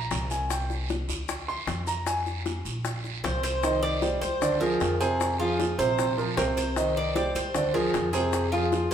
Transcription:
Already playing: grand piano A#5
0.11 upright bass C2, high bongo, low bongo, short guiro, maracas
0.30 grand piano G#5, high bongo, short guiro, maracas
0.50 grand piano G5, high bongo, long guiro, maracas
0.70 high bongo, maracas
0.89 high bongo, short guiro, maracas
1.08 upright bass D2, high bongo, short guiro, maracas
1.29 high bongo, long guiro, maracas
1.48 grand piano C6, maracas
1.67 upright bass F2, high bongo, low bongo, short guiro, maracas
1.87 grand piano A#5, high bongo, short guiro, maracas
2.06 grand piano G#5, high bongo, long guiro, maracas
2.26 high bongo, maracas
2.46 high bongo, short guiro, maracas
2.65 upright bass A#1, short guiro, maracas
2.85 high bongo, long guiro, maracas
3.04 high bongo, maracas
3.24 upright bass C2, cuban tres C5, high bongo, low bongo, short guiro, maracas
3.43 cuban tres C5, high bongo, short guiro, maracas
3.63 grand piano D#3 D#4 D#5, high bongo, long guiro, maracas
3.83 cuban tres D5, high bongo, maracas
4.02 grand piano G3 G4 C5, high bongo, short guiro, maracas
4.21 upright bass D2, cuban tres C5, high bongo, short guiro, maracas
4.41 grand piano D3 D4 D5, high bongo, long guiro, maracas
4.61 grand piano F3 F4 G#4, cuban tres A#4, maracas
4.80 upright bass F2, high bongo, low bongo, short guiro, maracas
5.00 grand piano C3 C4 C5, cuban tres G#4, high bongo, short guiro, maracas
5.20 high bongo, long guiro, maracas
5.39 grand piano F3 F4 G#4, cuban tres F4, high bongo, maracas
5.60 high bongo, short guiro, maracas
5.78 upright bass A#1, grand piano C3 C4 C5, cuban tres C5, short guiro, maracas
5.99 high bongo, long guiro, maracas
6.17 grand piano F3 F4 A#4, high bongo, maracas
6.37 upright bass C2, grand piano C3 C4 C5, cuban tres A#4, high bongo, low bongo, short guiro, maracas
6.57 cuban tres C5, high bongo, short guiro, maracas
6.76 grand piano D#3 D#4 D#5, high bongo, long guiro, maracas
6.96 cuban tres D5, high bongo, maracas
7.15 grand piano G3 G4 C5, cuban tres D5, high bongo, short guiro, maracas
7.35 upright bass D2, cuban tres C5, high bongo, short guiro, maracas
7.54 grand piano D3 D4 D5, high bongo, long guiro, maracas
7.74 grand piano F3 F4 G#4, cuban tres A#4, maracas
7.94 upright bass F2, high bongo, low bongo, short guiro, maracas
8.13 grand piano C3 C4 C5, cuban tres G#4, high bongo, short guiro, maracas
8.33 high bongo, long guiro, maracas
8.52 grand piano F3 F4 G#4, cuban tres F4, high bongo, maracas
8.72 high bongo, short guiro, maracas

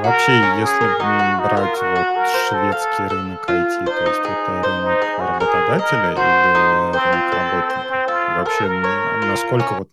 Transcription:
0.04 cuban tres F#4, muted trumpet A#4
0.42 cuban tres C#4
0.63 muted trumpet G#4
0.81 cuban tres A#4
1.00 cuban tres D#4, muted trumpet F#4
1.19 cuban tres F#4
1.39 muted trumpet D#4
1.57 muted trumpet F4, cuban tres A#4
1.77 muted trumpet F#4
1.96 cuban tres F#4
2.16 muted trumpet A#4
2.34 cuban tres C5
2.54 muted trumpet A4
2.72 muted trumpet A4, cuban tres F5
3.10 cuban tres A4
3.48 cuban tres F4
3.86 muted trumpet D#4, cuban tres C5
4.06 cuban tres D#4
4.25 cuban tres G#4
4.63 cuban tres C5
4.82 muted trumpet D#4
5.02 cuban tres G#4
5.20 muted trumpet F#4
5.40 muted trumpet G#4, cuban tres A#4
5.79 muted trumpet A#4, cuban tres D#5
6.16 cuban tres F#4, muted trumpet C5
6.55 cuban tres D#4
6.93 muted trumpet C4, cuban tres C5
7.12 cuban tres F4
7.32 cuban tres A4
7.70 cuban tres C5
7.89 muted trumpet C4
8.08 muted trumpet F4, cuban tres A4
8.46 muted trumpet A4, cuban tres A#4
8.66 muted trumpet A#4
8.84 cuban tres C#5
9.22 cuban tres F4
9.60 cuban tres C#4

